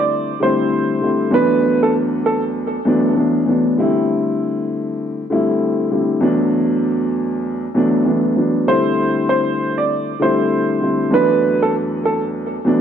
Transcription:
Already playing: D3 G3 A3 C4 E4
0.00 D5
0.40 D3 G3 A3 C4 E4 C5
1.01 D3 G3 A3 C4 E4
1.31 E2 F#3 A3 B3 D4 B4
1.83 A4
2.26 A4
2.85 E2 F#3 A3 B3 D4
3.15 E2 F#3 A3 B3 D4
3.46 E2 F#3 A3 B3 D4
3.77 D3 G3 A3 C4 E4
5.30 D3 G3 A3 C4 E4
5.91 D3 G3 A3 C4 E4
6.21 E2 F#3 A3 B3 D4
7.75 E2 F#3 A3 B3 D4
8.04 E2 F#3 A3 B3 D4
8.36 E2 F#3 A3 B3 D4
8.67 D3 G3 A3 C4 E4 C5
9.29 C5
9.78 D5
10.19 D3 G3 A3 C4 E4 C5
10.81 D3 G3 A3 C4 E4
11.10 E2 F#3 A3 B3 D4 B4
11.62 A4
12.05 A4
12.65 E2 F#3 A3 B3 D4

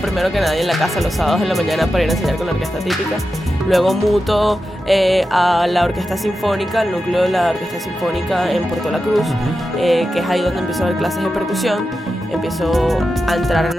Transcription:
Already playing: C#3 F#3 G#3 B3 F#4 G#4
0.06 G#1, kick, tabla na, cabasa
0.18 G#3, cabasa
0.33 G#1
0.45 D#3, kick, tabla na, cabasa
0.61 cabasa
0.72 D#3, clap, cabasa
0.88 tabla na
0.98 G#1 G#4, kick, tabla tin, tabla ge, cabasa
1.15 G#1, cabasa
1.27 G#3, cabasa
1.41 tabla tin
1.54 G#4, mid tom, cabasa
1.70 cabasa
1.81 G#1 A#3, kick, cabasa
2.08 G#3, tabla tin, tabla ge, cabasa
2.24 G#1 D#3, kick, tabla na, cabasa
2.38 cabasa
2.51 G#1 F#4, mid tom
2.64 kick, tabla na, cabasa
2.79 F#3, cabasa
2.91 clap, tabla ge, cabasa
3.06 D#4
3.18 kick, tabla na, cabasa
3.33 D#3, cabasa
3.46 D#2, cabasa
3.60 F#4, kick, mid tom, tabla na, tabla tin, tabla ge
3.73 tabla na, cabasa
3.88 B3, cabasa
4.00 B2 F#3 G#3 D#4 G#4 G#5, impact
4.27 tabla tin, tabla ge
4.42 tabla na
4.82 tabla na
5.24 tabla na
5.36 tabla tin
5.79 tabla tin
6.45 tabla tin, tabla ge
6.61 tabla na
7.54 tabla na
7.97 tabla na, tabla tin
8.09 tabla na
8.52 G#3
8.63 B3, tabla tin, tabla ge
8.79 tabla na
8.91 G#3 C#4
9.18 D#3 B3, tabla na
9.46 D#3 A#3
9.61 tabla na
9.73 B3 G#4, tabla tin
10.01 G#3 C#4
10.15 tabla tin
10.28 G#4
10.55 A#3 D#4
10.81 G#3, tabla tin, tabla ge
10.97 D#3, tabla na
11.25 F#4
11.36 tabla na
11.52 F#3
11.79 D#4
11.91 tabla na
12.06 F#3
12.34 D#4, tabla na, tabla tin
12.46 G#3, tabla na
12.61 D#4
12.73 G#1 F#4, kick, cabasa
12.88 G#3, cabasa
13.00 B3 F4, tabla na, tabla tin, tabla ge
13.16 G#1, kick, cabasa
13.28 G#3, cabasa
13.43 G#1, mid tom, cabasa
13.55 D#3, kick

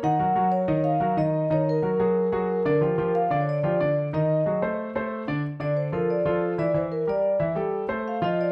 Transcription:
0.03 D#3 D#4 D#5 F#5
0.19 F#3 F#4 A#4
0.36 F#3 F#4 A#4
0.52 C#5
0.68 D#3 D#4 D#5
0.84 F5
1.00 F#3 F#4 A#4
1.17 D#3 D#4 D#5
1.50 D#3 D#4 C#5 D#5
1.69 A#4
1.82 F#3 F#4 A#4
1.99 F#3 F#4 G#4
2.32 F#3 F#4 G#4
2.65 D3 D4 A#4 D5
2.81 F3 F4 G4
2.98 F3 F4 G4
3.15 F5
3.30 D3 D4 D5
3.41 C#5
3.49 D5
3.63 F3 F4 G4
3.80 D3 D4 D5
4.13 D#3 D#4 D#5
4.46 F#3 F#4 G#4
4.62 A3 A4 C5
4.95 A3 A4 C5
5.27 D3 D4 D5
5.60 D3 D4 D5
5.77 C5
5.92 F3 F4 A4 A#4
6.10 D5
6.25 F3 F4 A4
6.58 E3 E4 D5 E5
6.74 E3 E4 C5 E5
6.92 A#4
7.07 G3 G4 A#4 D5
7.40 E3 E4 E5
7.55 G3 G4 A4
7.88 A3 A4 C5
8.08 F5
8.22 F3 F4 D#5 F5
8.41 D5

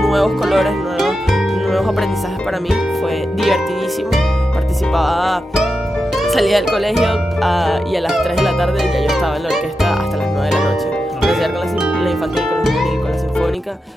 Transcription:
Already playing: C2 D#4 G4 A4 C5
0.27 D#4 A#4 C5
0.41 D#4 G4
0.56 D#4 G4 A#4 C5
0.96 D#4 F4 A4 C5
1.26 G2 D#4 G4 A#4 C5
1.67 D#4 A#4 C5
1.98 D#4 G4 A#4 C5
2.39 D#4 A#4 C5
2.69 F2 D#4 G4 A#4 C5
3.10 D#4 A#4 C5
3.38 D#4 G4 A#4 C5
3.43 C5
3.81 D#4 A#4 C5
4.11 C2 D#4 G4 A#4 C5 D#5
4.53 D#4 A#4 C5
4.83 D#4 G4 A#4 C5
5.23 D#4 A#4 C5
5.54 A#1 F4 A4 A#4 D5 F5
5.94 F4 A4 D5
6.12 A#4 D5
6.23 F4 A#4 D5
6.57 C5
6.65 F4 A4 C5 D#5
6.94 F2 F4 A4 A#4 D5 F5
7.36 F4 A4 D5
7.65 F4 A4 A#4 D5
8.08 F4 A4 C5 D#5
8.37 C2 D#4 G4 A#4 C5 D#5
8.78 D#4 G4 A#4 C5 D5
9.08 D#4 G4 A#4 C5
9.49 D#4 G4 A#4 C5 D5
9.79 G2 D#4 G4 A#4 C5 D#5
10.20 D#4 G4 C5
10.51 D#4 G4 A#4 C5 D5
10.92 D#4 G4 C5
11.21 F2 D#4 F4 A4 C5
11.63 D#4 F4 C5
11.78 D#4 G4
11.93 D#4 F4 A4 C5
12.33 D#4 F4 A4 C5
12.64 C2 D#4 F4 A4 C5
13.06 D#4 F4 C5
13.35 D#4 F4 A4 C5

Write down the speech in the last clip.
nuevos colores, nuevos, nuevos aprendizajes para mí. Fue divertidísimo. Participaba Salía del colegio ah, y a las 3 de la tarde ya yo estaba en la orquesta hasta las 9 de la noche. Ok. Para ensayar con la, la infantil, con la juvenil, con la sinfónica,